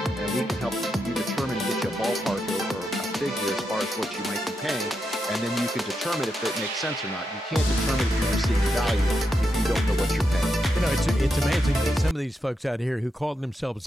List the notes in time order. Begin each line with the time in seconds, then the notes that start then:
Already playing: C3 D3 G3 D4 G4 A4 C5, riser
0.06 A3, kick, closed hi-hat
0.17 G1, closed hi-hat
0.28 G1 G3, open hi-hat
0.39 G1 A3, closed hi-hat
0.50 E3 A3 E4 A4 C5, kick, snare, closed hi-hat, tambourine
0.61 A1 G3 E4, closed hi-hat, tambourine
0.72 A1 A3 E4, open hi-hat
0.83 A1 C5 E5, snare, tambourine
0.94 G3 E4, kick, closed hi-hat, tambourine
1.05 A1 A3 E4, closed hi-hat, tambourine
1.16 A1 A3 B4 D5, snare, open hi-hat
1.27 A1 G3 E4, closed hi-hat, tambourine
1.38 A3 G4 B4, kick, snare, closed hi-hat, tambourine
1.49 A1, closed hi-hat, tambourine
1.60 A1 G3, open hi-hat
1.71 A1 A3, closed hi-hat, tambourine
1.82 A3, kick, closed hi-hat, tambourine
1.93 A1 G3, closed hi-hat, tambourine
2.04 A1 A3, snare, open hi-hat
2.15 A1, closed hi-hat, tambourine
2.26 G3 C5 E5, kick, snare, closed hi-hat, tambourine
2.37 A1 A3 A4, closed hi-hat, tambourine
2.48 A1 A3 A4, open hi-hat
2.59 A1 G3 E5 G5, closed hi-hat, tambourine
2.70 A3 A4, kick, closed hi-hat, tambourine
2.81 A1 A4, closed hi-hat, tambourine
2.92 A1 G3 A4 F5, snare, open hi-hat
3.03 A1 A3 A4, closed hi-hat, tambourine
3.14 A3 B4 D5, kick, snare, closed hi-hat, tambourine
3.25 A1 G3, closed hi-hat, tambourine
3.36 A1 A3, open hi-hat
3.48 A1, snare, closed hi-hat, tambourine
3.59 G3, kick, closed hi-hat, tambourine
3.70 A1 A3, closed hi-hat, tambourine
3.81 A1 A3, snare, open hi-hat
3.92 A1 G3, closed hi-hat, tambourine
4.02 D3 F3 A3 F4 D5 F5, kick, snare, closed hi-hat, tambourine
4.14 D2 A4, closed hi-hat, tambourine
4.25 D2 G3 A4, snare, open hi-hat
4.36 D2 A3 F5 A5, closed hi-hat, tambourine
4.47 A3 A4, kick, snare, closed hi-hat, tambourine
4.58 D2 G3 A4, closed hi-hat, tambourine
4.69 D2 A3 E5 G5, snare, open hi-hat
4.80 D2 A4, tambourine
4.91 G3 C5 E5, kick, snare, closed hi-hat, tambourine
5.02 D2 A3, closed hi-hat, tambourine
5.13 D2 A3, snare, open hi-hat
5.24 D2 G3, closed hi-hat, tambourine
5.35 A3, kick, snare, closed hi-hat, tambourine
5.46 D2, closed hi-hat, tambourine
5.57 D2 G3, snare, open hi-hat
5.68 D2 A3, closed hi-hat, tambourine
5.79 C3 D3 G3 A3 D4 G4 A4 C5, kick, snare, closed hi-hat, tambourine, noise sweep
5.90 G1 G3 D4, snare, closed hi-hat, tambourine
6.01 G1 A3 D4, snare, open hi-hat
6.12 G1 C5 E5, snare, closed hi-hat, tambourine
6.23 G3 D4, kick, snare, closed hi-hat, tambourine
6.34 G1 A3 D4, snare, closed hi-hat, tambourine
6.45 G1 A3 B4 D5, kick, snare, open hi-hat
6.56 G1 G3 D4, snare, closed hi-hat, tambourine
7.56 A2 C3 E3 C4 E4 A4 C5, kick, closed hi-hat, crash, tambourine, downlifter
7.67 A1 A3 E4, closed hi-hat, tambourine
7.78 A1 A3 E4, open hi-hat
7.89 A1 A4 C5 E5, closed hi-hat, tambourine
8.00 C4 E4, kick, clap, closed hi-hat, tambourine
8.11 A1 E4 A4, closed hi-hat, tambourine
8.22 A1 B4 D5, open hi-hat
8.33 A1 A3 E4, closed hi-hat, tambourine
8.44 A3 G4 B4, kick, closed hi-hat, tambourine
8.55 A1 A4, closed hi-hat, tambourine
8.66 A1 C4, open hi-hat
8.77 A1 A4, closed hi-hat, tambourine
8.88 kick, clap, closed hi-hat, tambourine
8.99 A1 A3, closed hi-hat, tambourine
9.10 A1 A3, open hi-hat
9.21 A1 A4, closed hi-hat, tambourine
9.32 C4 D4 C5 E5, kick, closed hi-hat, tambourine
9.43 A1 A4, closed hi-hat, tambourine
9.54 A1 A4, open hi-hat
9.65 A1 A3 E5 G5, cross-stick, closed hi-hat, tambourine
9.76 A3 A4, kick, clap, closed hi-hat, tambourine
9.87 A1 A4, closed hi-hat, tambourine
9.98 A1 C4 A4 F5, open hi-hat
10.09 A1 A4, tambourine
10.20 B4 D5, kick, closed hi-hat, tambourine
10.31 A1 A3, closed hi-hat, tambourine
10.42 A1 A3, open hi-hat
10.53 A1 A4, closed hi-hat, tambourine
10.64 C4, kick, clap, closed hi-hat, tambourine
10.76 A1 A4, closed hi-hat, tambourine
10.87 A1, open hi-hat
10.98 A1 A3, closed hi-hat, tambourine
11.09 D3 F3 A3 F4 D5, kick, closed hi-hat, tambourine
11.20 D2 D4 A4, closed hi-hat, tambourine
11.31 D2 C4 D4, open hi-hat
11.42 D2 A4 D5 F5, closed hi-hat, tambourine
11.53 D4, kick, clap, closed hi-hat, tambourine
11.64 D2 A3 D4, closed hi-hat, tambourine
11.75 D2 A3 C5 E5, open hi-hat
11.86 D2 D4 A4, closed hi-hat, tambourine
11.97 C4 A4 C5, kick, closed hi-hat, tambourine
12.08 D2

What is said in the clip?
and we can help you determine and get you a ballpark or, or, a figure as far as what you might be paying and then you can determine if that makes sense or not. You can't determine if you're receiving value if you don't know what you're paying. You know it's it's amazing that some of these folks out here who call themselves